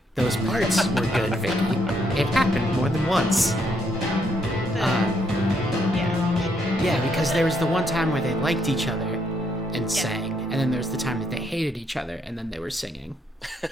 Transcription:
0.19 fingered electric bass A1, overdriven electric guitar A2, string machine C4 E4 A4 E5, kick, closed hi-hat
0.40 fingered electric bass A1, overdriven electric guitar A2, closed hi-hat
0.52 snare
0.61 fingered electric bass E2, overdriven electric guitar E3, snare, closed hi-hat, tambourine
0.82 fingered electric bass A1, overdriven electric guitar A2, closed hi-hat
0.93 snare
1.03 fingered electric bass C2, overdriven electric guitar C3, kick, closed hi-hat
1.25 fingered electric bass A1, overdriven electric guitar A2, closed hi-hat
1.46 fingered electric bass A1, overdriven electric guitar A2, snare, closed hi-hat, tambourine
1.68 fingered electric bass A1, overdriven electric guitar A2, closed hi-hat
1.89 fingered electric bass G1, overdriven electric guitar G2, kick, closed hi-hat
2.10 fingered electric bass D2, overdriven electric guitar D3, kick, closed hi-hat
2.23 snare
2.32 fingered electric bass A1, overdriven electric guitar A2, snare, closed hi-hat, tambourine
2.53 fingered electric bass F2, overdriven electric guitar F3, kick, closed hi-hat
2.65 snare
2.73 fingered electric bass A1, overdriven electric guitar A2, kick, closed hi-hat
2.94 fingered electric bass C2, overdriven electric guitar C3, closed hi-hat
3.16 snare, closed hi-hat, tambourine
3.37 fingered electric bass A1, overdriven electric guitar A2, kick, closed hi-hat
3.57 fingered electric bass A1, overdriven electric guitar A2, string machine E4 A4 C5 E5, kick, closed hi-hat
3.79 fingered electric bass A1, overdriven electric guitar A2, closed hi-hat
3.91 snare
4.01 fingered electric bass E2, overdriven electric guitar E3, snare, closed hi-hat, tambourine
4.22 fingered electric bass A1, overdriven electric guitar A2, closed hi-hat
4.43 fingered electric bass C2, overdriven electric guitar C3, kick, closed hi-hat
4.65 fingered electric bass A1, overdriven electric guitar A2, closed hi-hat
4.86 fingered electric bass A1, overdriven electric guitar A2, snare, closed hi-hat, tambourine
5.08 fingered electric bass A1, overdriven electric guitar A2, closed hi-hat
5.29 fingered electric bass G1, overdriven electric guitar G2, kick, closed hi-hat
5.50 fingered electric bass D2, overdriven electric guitar D3, kick, closed hi-hat
5.62 snare
5.72 fingered electric bass A1, overdriven electric guitar A2, snare, closed hi-hat, tambourine
5.94 fingered electric bass F2, overdriven electric guitar F3, kick, closed hi-hat
6.14 closed hi-hat
6.36 fingered electric bass E2, overdriven electric guitar E3, kick, closed hi-hat
6.57 fingered electric bass A1, overdriven electric guitar A2, snare
6.78 fingered electric bass A1, overdriven electric guitar A2 E3 A3, string machine C4 E4 A4 E5, kick, crash

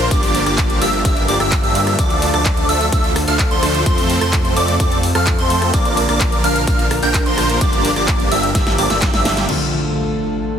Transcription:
Already playing: analog synth pad D3 F4
0.11 detuned saw bass G1, supersaw synth F3 A#3 D4 G4 D5, analog synth pad G3 A#4, digital synth lead D6, kick, closed hi-hat
0.23 open hi-hat
0.35 open hi-hat
0.46 detuned saw bass G1, supersaw synth F3 A#3 D4 G4 D5, digital synth lead D6, cross-stick, closed hi-hat
0.58 kick, clap, closed hi-hat
0.70 closed hi-hat
0.81 detuned saw bass G1, supersaw synth F3 A#3 D4 G4 E5, digital synth lead E6, open hi-hat
0.93 closed hi-hat
1.05 detuned saw bass G1, supersaw synth F3 A#3 D4 G4 E5, digital synth lead E6, kick, closed hi-hat
1.17 closed hi-hat
1.28 detuned saw bass G1, supersaw synth F3 A#3 D4 G4 D5, digital synth lead D6, open hi-hat
1.40 detuned saw bass G1, supersaw synth F3 A#3 D4 G4 E5, digital synth lead E6, cross-stick, closed hi-hat
1.52 kick, clap, closed hi-hat
1.64 detuned saw bass G2, supersaw synth F3 A#3 D4 G4 E5, digital synth lead E6, closed hi-hat
1.75 open hi-hat
1.87 cross-stick, closed hi-hat
1.99 detuned saw bass D2, supersaw synth F3 A3 D4 A4, analog synth pad A3 A4, digital synth lead D6, kick, closed hi-hat
2.10 closed hi-hat
2.22 open hi-hat
2.34 detuned saw bass D2, supersaw synth F3 A3 D4 A4 D5, digital synth lead D6, cross-stick, closed hi-hat
2.46 kick, clap, closed hi-hat
2.57 closed hi-hat
2.69 detuned saw bass D2, supersaw synth F3 A3 D4 A4 E5, digital synth lead E6, open hi-hat
2.81 closed hi-hat
2.92 detuned saw bass D2, supersaw synth F3 A3 D4 A4 E5, digital synth lead E6, kick, closed hi-hat
3.04 closed hi-hat
3.16 cross-stick, open hi-hat
3.28 detuned saw bass D2, supersaw synth F3 A3 D4 A4 F5, digital synth lead F6, closed hi-hat
3.39 kick, clap, closed hi-hat
3.51 detuned saw bass D2, supersaw synth F3 A3 D4 A4 C5, digital synth lead C6, closed hi-hat
3.63 cross-stick, open hi-hat
3.75 closed hi-hat
3.86 detuned saw bass F2, analog synth pad C3, supersaw synth F3 A3 C4 A4 C5, digital synth lead C6, kick, closed hi-hat
3.98 open hi-hat
4.10 open hi-hat
4.21 detuned saw bass F2, supersaw synth F3 A3 C4 A4 C5, digital synth lead C6, cross-stick, closed hi-hat
4.33 kick, clap, closed hi-hat
4.45 closed hi-hat
4.56 detuned saw bass F2, supersaw synth F3 A3 C4 A4 D5, digital synth lead D6, open hi-hat
4.68 closed hi-hat
4.80 detuned saw bass F2, supersaw synth F3 A3 C4 A4 D5, digital synth lead D6, kick, closed hi-hat
4.92 closed hi-hat
5.03 open hi-hat
5.15 detuned saw bass F2, supersaw synth F3 A3 C4 A4 F5, digital synth lead F6, cross-stick, closed hi-hat
5.27 kick, clap, closed hi-hat
5.39 detuned saw bass F2, supersaw synth F3 A3 C4 A4 C5, digital synth lead C6, closed hi-hat
5.50 open hi-hat
5.62 cross-stick, closed hi-hat
5.74 detuned saw bass A#1, analog synth pad D3 A#3 F4 A#4, supersaw synth F3 A#3 D4 A#4 D5, digital synth lead D6, kick, closed hi-hat
5.85 closed hi-hat
5.97 open hi-hat
6.09 detuned saw bass A#1, supersaw synth F3 A#3 D4 A#4 D5, digital synth lead D6, cross-stick, closed hi-hat
6.21 kick, clap, closed hi-hat
6.32 closed hi-hat
6.44 detuned saw bass A#1, supersaw synth F3 A#3 D4 A#4 F5, digital synth lead F6, open hi-hat
6.56 closed hi-hat
6.67 detuned saw bass A#1, supersaw synth F3 A#3 D4 A#4 F5, digital synth lead F6, kick, closed hi-hat
6.79 closed hi-hat
6.91 cross-stick, open hi-hat
7.03 detuned saw bass A#1, supersaw synth F3 A#3 D4 A#4 G5, digital synth lead G6, closed hi-hat
7.14 kick, clap, closed hi-hat
7.26 detuned saw bass A#1, supersaw synth F3 A#3 D4 A#4 C5, digital synth lead C6, closed hi-hat
7.38 cross-stick, open hi-hat
7.50 closed hi-hat
7.61 detuned saw bass G1, supersaw synth F3 A#3 D4 G4 D5, analog synth pad G3, digital synth lead D6, kick, closed hi-hat
7.73 closed hi-hat
7.85 open hi-hat
7.96 detuned saw bass G1, supersaw synth F3 A#3 D4 G4 D5, digital synth lead D6, cross-stick, closed hi-hat
8.08 kick, clap, closed hi-hat
8.20 closed hi-hat
8.31 detuned saw bass G1, supersaw synth F3 A#3 D4 G4 E5, digital synth lead E6, open hi-hat
8.43 closed hi-hat
8.55 detuned saw bass G1, supersaw synth F3 A#3 D4 G4 E5, digital synth lead E6, kick, snare, closed hi-hat
8.67 snare, closed hi-hat
8.78 detuned saw bass G1, supersaw synth F3 A#3 D4 G4 D5, digital synth lead D6, open hi-hat
8.90 detuned saw bass G1, supersaw synth F3 A#3 D4 G4 E5, digital synth lead E6, snare, closed hi-hat
9.02 kick, snare, clap, closed hi-hat
9.13 detuned saw bass G1, supersaw synth F3 A#3 D4 G4 E5, digital synth lead E6, snare, closed hi-hat
9.25 snare, open hi-hat
9.37 snare, closed hi-hat
9.47 grand piano D3 F3 A3 F4, analog synth pad D3 A3 F4 A4, crash, impact

